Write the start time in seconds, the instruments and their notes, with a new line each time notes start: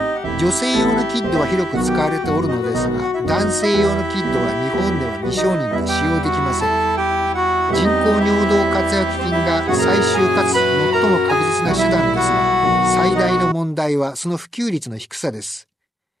Already playing: bandoneon D#4 D#5, cello G4
0.15 bandoneon F#5
0.23 grand piano E1 E2 E3 A3 C4 G4, bandoneon E4 E5
0.73 grand piano A1 A2 E3 A3 C4 G4, cello A4
0.98 cello G4
1.24 grand piano E1 E2 E3 A3 C4 G4, bandoneon C4 C5
1.35 bandoneon E4 E5
1.73 grand piano B1 B2 D#3 F#3 B3 F#4, cello F#4, bandoneon F#4 F#5
1.87 bandoneon G4 G5
2.23 grand piano F#1 F#2 D#3 F#3 B3 F#4, bandoneon F#4 F#5
2.48 bandoneon D#4 D#5
2.63 bandoneon B3 B4
2.74 grand piano B1 B2 D#3 F#3 B3 F#4, bandoneon D#4 D#5
3.00 bandoneon F#4 F#5
3.14 bandoneon E4 E5
3.24 grand piano F#1 F#2 D#3 F#3 B3 F#4, bandoneon D#5
3.28 bandoneon D#4
3.62 bandoneon E4 E5
3.72 grand piano E2 E3 G3 B3 G4, cello G4
4.24 grand piano B1 B2 E3 G3 B3 G4
4.73 grand piano E2 E3 G3 B3 G4
5.22 grand piano B1 B2 E3 G3 B3 G4, bandoneon B3 B4, cello F#4
5.37 bandoneon D#4 D#5
5.48 cello E4
5.64 cello D#4
5.71 grand piano E2 E3 G3 B3, string section G3 E4, cello E4, bandoneon E4 E5
5.75 grand piano E4
5.88 bandoneon G4 G5
6.23 bandoneon F#4 F#5
6.60 bandoneon A4 A5
6.97 bandoneon G4 G5
7.35 bandoneon F#4 F#5
7.69 grand piano E2 E3 G3 C4 G4, string section E2 E3 G3 C4, cello G4, bandoneon E5
7.74 bandoneon E4
7.84 bandoneon D#4 D#5
8.20 bandoneon E4 E5
8.70 cello G4
9.19 bandoneon C4 C5
9.31 bandoneon E4 E5
9.67 grand piano F#2 A#2 E3 F#3 C#4 F#4, string section F#3 C#4 E4, bandoneon F#4 F#5, cello G#4
9.79 bandoneon A#4 A#5
10.14 cello F#4, bandoneon G#4 G#5
10.54 bandoneon B4 B5
10.93 bandoneon A#4 A#5
11.29 bandoneon G#4 G#5
11.64 grand piano B1 B2 E3 G3 B3 E4, string section B2 G3 B3 E4, cello E4, bandoneon F#5
11.69 bandoneon F#4
11.78 bandoneon E4 E5
12.16 bandoneon F#4 F#5
12.63 grand piano B1 B2 D#3 F#3 B3 F#4, string section F#3 B3 D#4, cello F#4
13.15 bandoneon D#4 D#5
13.27 bandoneon F#4 F#5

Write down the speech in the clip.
女性用のキッドは広く使われておるのですが、男性用のキッドは日本では未承認で使用できません。人工尿道活躍筋が最終かつ最も確実な手段ですが、最大の問題はその普及率の低さです。